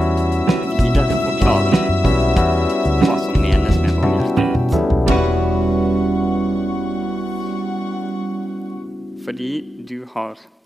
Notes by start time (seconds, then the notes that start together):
Already playing: E2 G3 B3 C#4 E4 F#4 E5 E6
0.01 closed hi-hat
0.17 closed hi-hat
0.32 closed hi-hat
0.47 G3 C#4 F#4 B4, snare, high conga
0.63 closed hi-hat
0.79 B2, kick, closed hi-hat
0.95 kick, closed hi-hat
1.10 snare, closed hi-hat, muted conga, low conga
1.26 closed hi-hat
1.41 G2 G3 B3 C#4 E4 F#4, kick, closed hi-hat, muted conga, low conga
1.57 closed hi-hat
1.72 G3 C#4 F#4 B4, snare, high conga
1.89 F#2
2.04 B1 G3 B3 C#4 E4 F#4, kick, open hi-hat, high conga
2.20 closed hi-hat
2.36 E2 G3 B3 C#4 E4 F#4, kick, closed hi-hat
2.52 closed hi-hat
2.69 closed hi-hat
2.85 D2, closed hi-hat
3.01 G3 C#4 F#4 B4, snare, high conga
3.18 closed hi-hat
3.35 D2, kick, open hi-hat
3.52 kick, closed hi-hat
3.68 E2, kick, snare, muted conga, low conga
3.87 snare
4.03 F#2 G3 B3 C#4 E4 F#4 A5, high tom, muted conga
4.20 G5, high tom
4.37 G3 C#4 F#4 B4 G5, muted fingered electric bass stroke, mid tom, high conga
4.55 B2, mid tom
4.72 G3 B3 C#4 E4 A4 E5, floor tom, high conga
4.90 B1, floor tom
5.06 E1 G3 B3 C#4 E4 F#5 C#6, kick, floor tom, ride bell, muted conga
5.10 F#4 B4